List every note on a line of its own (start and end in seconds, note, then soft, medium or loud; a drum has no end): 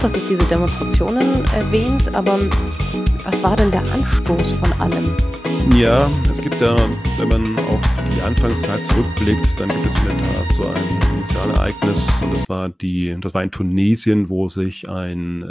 0.00 0.11 B1 loud
0.00 0.37 F#3 medium
0.00 0.38 B3 medium
0.00 0.38 D#4 medium
0.00 0.38 G#4 medium
0.00 5.20 D#6 medium
0.00 muted clean electric guitar stroke medium
0.00 clap soft
0.00 closed hi-hat medium
0.14 0.28 D#4 loud
0.14 0.28 F#4 loud
0.14 0.28 G#4 loud
0.14 0.28 B4 loud
0.14 open hi-hat loud
0.14 ride medium
0.14 cabasa medium
0.28 closed hi-hat medium
0.28 cabasa medium
0.40 0.55 F#3 medium
0.40 0.56 B3 medium
0.40 0.56 D#4 medium
0.40 0.56 G#4 loud
0.40 muted clean electric guitar stroke soft
0.40 kick loud
0.40 clap loud
0.40 closed hi-hat medium
0.40 ride medium
0.40 cabasa medium
0.55 0.64 B1 medium
0.55 closed hi-hat medium
0.67 0.86 B1 loud
0.67 cross-stick medium
0.67 open hi-hat loud
0.67 ride medium
0.67 cabasa medium
0.80 0.95 F#3 medium
0.80 0.95 B3 medium
0.80 0.95 D#4 medium
0.80 0.96 G#4 medium
0.80 closed hi-hat medium
0.80 cabasa medium
0.94 1.04 B1 loud
0.94 kick loud
0.94 closed hi-hat loud
0.94 ride medium
0.94 cabasa medium
1.08 cross-stick medium
1.08 closed hi-hat medium
1.20 1.35 F#3 loud
1.20 1.35 B3 medium
1.20 1.36 D#4 medium
1.20 1.41 D#4 loud
1.20 1.41 F#4 loud
1.20 1.41 G#4 loud
1.20 1.36 G#4 loud
1.20 1.41 B4 loud
1.20 cross-stick medium
1.20 open hi-hat loud
1.20 ride medium
1.20 cabasa medium
1.34 1.81 F#1 loud
1.34 closed hi-hat medium
1.34 cabasa medium
1.47 kick loud
1.47 clap loud
1.47 closed hi-hat loud
1.47 ride medium
1.47 cabasa medium
1.60 1.75 F#3 medium
1.60 1.75 B3 medium
1.60 1.75 D#4 medium
1.60 1.87 D#4 medium
1.60 1.87 F#4 medium
1.60 1.87 G#4 medium
1.60 1.75 G#4 medium
1.60 1.88 B4 medium
1.60 closed hi-hat medium
1.74 open hi-hat loud
1.74 ride medium
1.74 cabasa medium
1.87 1.97 B1 medium
1.87 closed hi-hat medium
1.87 cabasa medium
1.99 2.50 F#3 medium
1.99 2.50 B3 medium
1.99 2.50 D#4 medium
1.99 2.50 G#4 medium
1.99 kick loud
1.99 closed hi-hat loud
1.99 ride medium
1.99 cabasa medium
2.14 muted clean electric guitar stroke medium
2.14 closed hi-hat medium
2.26 2.40 D#4 loud
2.26 2.40 F#4 loud
2.26 2.40 G#4 loud
2.26 2.40 B4 loud
2.26 open hi-hat loud
2.26 ride medium
2.26 cabasa medium
2.40 2.74 D#2 medium
2.40 closed hi-hat medium
2.40 cabasa medium
2.52 2.68 F#3 loud
2.52 2.68 B3 medium
2.52 2.68 D#4 medium
2.52 2.68 G#4 loud
2.52 muted clean electric guitar stroke soft
2.52 kick loud
2.52 clap loud
2.52 closed hi-hat loud
2.52 ride medium
2.52 cabasa medium
2.67 closed hi-hat medium
2.80 2.89 F#1 medium
2.80 cross-stick medium
2.80 open hi-hat loud
2.80 ride medium
2.80 cabasa medium
2.92 3.08 F#3 medium
2.92 3.08 B3 medium
2.92 3.08 D#4 medium
2.92 3.08 G#4 medium
2.92 closed hi-hat medium
2.92 cabasa medium
3.06 3.16 B1 loud
3.06 kick loud
3.06 closed hi-hat loud
3.06 ride medium
3.06 cabasa medium
3.19 cross-stick medium
3.19 closed hi-hat medium
3.32 3.48 F#3 loud
3.32 3.48 B3 medium
3.32 3.48 D#4 medium
3.32 3.53 D#4 loud
3.32 3.53 F#4 loud
3.32 3.53 G#4 loud
3.32 3.48 G#4 loud
3.32 3.53 B4 loud
3.32 cross-stick medium
3.32 open hi-hat loud
3.32 ride loud
3.32 cabasa medium
3.46 3.93 F#1 medium
3.46 closed hi-hat medium
3.46 cabasa medium
3.59 kick loud
3.59 clap loud
3.59 closed hi-hat loud
3.59 ride medium
3.59 cabasa medium
3.73 3.87 F#3 medium
3.73 3.87 B3 medium
3.73 3.88 D#4 medium
3.73 4.00 D#4 medium
3.73 4.00 F#4 medium
3.73 4.00 G#4 medium
3.73 3.88 G#4 medium
3.73 4.00 B4 medium
3.73 closed hi-hat medium
3.85 open hi-hat loud
3.85 ride medium
3.85 cabasa medium
4.00 4.09 B1 medium
4.00 closed hi-hat medium
4.00 cabasa medium
4.12 4.36 F#3 medium
4.12 4.36 B3 medium
4.12 4.37 D#4 medium
4.12 4.37 G#4 medium
4.12 kick loud
4.12 closed hi-hat loud
4.12 ride medium
4.12 cabasa medium
4.26 4.35 B1 loud
4.26 muted clean electric guitar stroke loud
4.26 clap soft
4.26 closed hi-hat medium
4.38 4.86 F#1 medium
4.38 4.54 F#3 medium
4.38 4.54 B3 medium
4.38 4.54 D#4 medium
4.38 4.53 D#4 loud
4.38 4.53 F#4 medium
4.38 4.53 G#4 medium
4.38 4.54 G#4 medium
4.38 4.53 B4 loud
4.38 open hi-hat loud
4.38 ride medium
4.38 cabasa medium
4.53 closed hi-hat medium
4.53 cabasa medium
4.65 muted clean electric guitar stroke soft
4.65 kick loud
4.65 clap loud
4.65 closed hi-hat loud
4.65 ride medium
4.65 cabasa soft
4.78 4.90 F#3 medium
4.78 4.90 B3 medium
4.78 4.91 D#4 medium
4.78 4.91 G#4 medium
4.78 closed hi-hat medium
4.92 5.35 C#4 medium
4.92 5.35 E4 medium
4.92 5.35 G#4 medium
4.92 5.35 B4 loud
4.92 cross-stick medium
4.92 open hi-hat loud
4.92 ride medium
4.92 cabasa medium
5.05 5.15 E2 loud
5.05 closed hi-hat medium
5.05 cabasa medium
5.18 5.29 E2 medium
5.18 12.45 A#5 medium
5.18 kick loud
5.18 closed hi-hat loud
5.18 ride medium
5.18 cabasa soft
5.32 cross-stick medium
5.32 closed hi-hat medium
5.45 5.60 E3 loud
5.45 5.60 B3 medium
5.45 5.60 C#4 medium
5.45 5.65 C#4 medium
5.45 5.65 E4 loud
5.45 5.65 G#4 loud
5.45 5.61 G#4 loud
5.45 5.65 B4 loud
5.45 cross-stick medium
5.45 open hi-hat loud
5.45 ride medium
5.45 cabasa medium
5.59 6.06 B1 medium
5.59 closed hi-hat medium
5.59 cabasa medium
5.72 kick loud
5.72 clap loud
5.72 closed hi-hat loud
5.72 ride medium
5.72 cabasa medium
5.85 6.00 E3 medium
5.85 6.00 B3 medium
5.85 6.00 C#4 medium
5.85 6.12 C#4 medium
5.85 6.12 E4 medium
5.85 6.12 G#4 medium
5.85 6.00 G#4 medium
5.85 6.12 B4 loud
5.85 closed hi-hat medium
5.99 open hi-hat loud
5.99 ride medium
5.99 cabasa medium
6.12 6.21 E2 medium
6.12 closed hi-hat medium
6.12 cabasa medium
6.25 6.75 E3 medium
6.25 6.75 B3 medium
6.25 6.75 C#4 medium
6.25 6.75 G#4 medium
6.25 kick loud
6.25 closed hi-hat medium
6.25 ride medium
6.25 cabasa soft
6.39 muted clean electric guitar stroke medium
6.39 closed hi-hat medium
6.52 6.65 C#4 loud
6.52 6.66 E4 loud
6.52 6.65 G#4 loud
6.52 6.65 B4 loud
6.52 open hi-hat loud
6.52 ride medium
6.52 cabasa medium
6.65 6.99 G#2 medium
6.65 closed hi-hat soft
6.65 cabasa medium
6.77 6.93 E3 medium
6.77 6.93 B3 medium
6.77 6.93 C#4 medium
6.77 6.93 G#4 loud
6.77 muted clean electric guitar stroke soft
6.77 kick loud
6.77 clap loud
6.77 closed hi-hat medium
6.77 ride medium
6.77 cabasa medium
6.92 closed hi-hat medium
7.05 7.15 B1 medium
7.05 cross-stick medium
7.05 open hi-hat loud
7.05 ride medium
7.05 cabasa medium
7.18 7.33 E3 medium
7.18 7.33 B3 medium
7.18 7.33 C#4 medium
7.18 7.33 G#4 medium
7.18 closed hi-hat medium
7.18 cabasa medium
7.31 7.41 E2 loud
7.31 kick loud
7.31 closed hi-hat loud
7.31 ride medium
7.31 cabasa medium
7.45 cross-stick medium
7.45 closed hi-hat medium
7.57 7.72 E3 loud
7.57 7.73 B3 medium
7.57 7.73 C#4 medium
7.57 7.78 C#4 medium
7.57 7.78 E4 loud
7.57 7.73 G#4 loud
7.57 7.78 G#4 loud
7.57 7.78 B4 loud
7.57 cross-stick medium
7.57 open hi-hat medium
7.57 ride loud
7.57 cabasa medium
7.71 8.18 B1 loud
7.71 closed hi-hat medium
7.71 cabasa medium
7.84 kick loud
7.84 clap loud
7.84 closed hi-hat loud
7.84 ride medium
7.84 cabasa soft
7.98 8.12 E3 medium
7.98 8.13 B3 medium
7.98 8.13 C#4 medium
7.98 8.25 C#4 medium
7.98 8.25 E4 medium
7.98 8.13 G#4 medium
7.98 8.25 G#4 medium
7.98 8.25 B4 medium
7.98 closed hi-hat medium
8.11 open hi-hat loud
8.11 ride medium
8.11 cabasa medium
8.24 8.34 E2 medium
8.24 closed hi-hat medium
8.24 cabasa medium
8.37 8.87 E3 medium
8.37 8.88 B3 medium
8.37 8.88 C#4 medium
8.37 8.88 G#4 medium
8.37 kick loud
8.37 closed hi-hat medium
8.37 ride medium
8.37 cabasa medium
8.50 8.60 E2 loud
8.50 muted clean electric guitar stroke medium
8.50 clap soft
8.50 closed hi-hat medium
8.63 8.77 C#4 loud
8.63 8.78 E4 medium
8.63 8.78 G#4 loud
8.63 8.78 B4 loud
8.63 open hi-hat loud
8.63 ride loud
8.63 cabasa medium
8.77 closed hi-hat medium
8.77 cabasa medium
8.90 9.05 E3 loud
8.90 9.06 B3 medium
8.90 9.06 C#4 medium
8.90 9.06 G#4 loud
8.90 muted clean electric guitar stroke soft
8.90 kick loud
8.90 clap loud
8.90 closed hi-hat loud
8.90 ride medium
8.90 cabasa medium
9.04 9.13 E2 medium
9.04 closed hi-hat medium
9.17 9.36 E2 loud
9.17 cross-stick medium
9.17 open hi-hat loud
9.17 ride medium
9.17 cabasa loud
9.30 9.45 E3 medium
9.30 9.45 B3 medium
9.30 9.45 C#4 medium
9.30 9.45 G#4 medium
9.30 closed hi-hat medium
9.30 cabasa medium
9.44 9.54 E2 loud
9.44 kick loud
9.44 closed hi-hat loud
9.44 ride medium
9.44 cabasa medium
9.57 cross-stick medium
9.57 closed hi-hat medium
9.69 9.85 E3 loud
9.69 9.85 B3 medium
9.69 9.85 C#4 medium
9.69 9.90 C#4 loud
9.69 9.90 E4 loud
9.69 9.90 G#4 loud
9.69 9.85 G#4 loud
9.69 9.90 C#5 loud
9.69 cross-stick medium
9.69 open hi-hat loud
9.69 ride loud
9.69 cabasa medium
9.84 10.30 B1 loud
9.84 closed hi-hat medium
9.84 cabasa medium
9.96 kick loud
9.96 clap loud
9.96 closed hi-hat loud
9.96 ride medium
9.96 cabasa medium
10.09 10.24 E3 medium
10.09 10.24 B3 medium
10.09 10.25 C#4 medium
10.09 10.37 C#4 medium
10.09 10.37 E4 medium
10.09 10.25 G#4 medium
10.09 10.37 G#4 medium
10.09 10.37 B4 medium
10.09 closed hi-hat medium
10.23 open hi-hat loud
10.23 ride medium
10.23 cabasa medium
10.36 10.46 E2 medium
10.36 closed hi-hat medium
10.36 cabasa medium
10.49 11.00 E3 medium
10.49 11.00 B3 medium
10.49 11.00 C#4 medium
10.49 11.00 G#4 medium
10.49 kick loud
10.49 closed hi-hat loud
10.49 ride medium
10.49 cabasa medium
10.63 muted clean electric guitar stroke medium
10.63 closed hi-hat medium
10.76 10.90 C#4 loud
10.76 10.90 E4 loud
10.76 10.90 G#4 loud
10.76 10.90 A#4 loud
10.76 open hi-hat loud
10.76 ride loud
10.76 cabasa medium
10.90 11.24 G#2 medium
10.90 closed hi-hat medium
10.90 cabasa medium
11.02 11.18 E3 loud
11.02 11.18 B3 medium
11.02 11.18 C#4 medium
11.02 11.18 G#4 loud
11.02 muted clean electric guitar stroke soft
11.02 kick loud
11.02 clap loud
11.02 closed hi-hat loud
11.02 ride medium
11.02 cabasa medium
11.16 closed hi-hat medium
11.29 11.40 B1 medium
11.29 cross-stick medium
11.29 open hi-hat loud
11.29 ride medium
11.29 cabasa medium
11.43 11.57 E3 medium
11.43 11.57 B3 medium
11.43 11.58 C#4 medium
11.43 11.58 G#4 medium
11.43 closed hi-hat medium
11.43 cabasa medium
11.55 11.66 E2 loud
11.55 kick loud
11.55 closed hi-hat loud
11.55 ride medium
11.55 cabasa medium
11.70 cross-stick medium
11.70 closed hi-hat medium
11.82 11.97 E3 loud
11.82 11.97 B3 medium
11.82 11.98 C#4 medium
11.82 12.03 C#4 loud
11.82 12.03 E4 loud
11.82 12.03 G#4 medium
11.82 11.98 G#4 loud
11.82 12.03 A#4 loud
11.82 cross-stick medium
11.82 open hi-hat loud
11.82 ride medium
11.82 cabasa medium
11.96 12.43 B1 loud
11.96 closed hi-hat medium
11.96 cabasa medium
12.09 kick loud
12.09 clap loud
12.09 closed hi-hat loud
12.09 ride medium
12.09 cabasa medium
12.22 12.37 E3 medium
12.22 12.37 B3 medium
12.22 12.37 C#4 medium
12.22 12.45 C#4 medium
12.22 12.45 E4 medium
12.22 12.37 G#4 medium
12.22 12.45 G#4 medium
12.22 12.45 B4 medium
12.22 closed hi-hat medium
12.34 open hi-hat loud
12.34 ride medium
12.34 cabasa loud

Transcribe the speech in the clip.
Hast es diese Demonstrationen erwähnt, aber was war denn der Anstoß von allem? Ja, es gibt da, wenn man auf die Anfangszeit zurückblickt, dann gibt es in der Tat so ein Initialereignis und das war die, das war in Tunesien, wo sich ein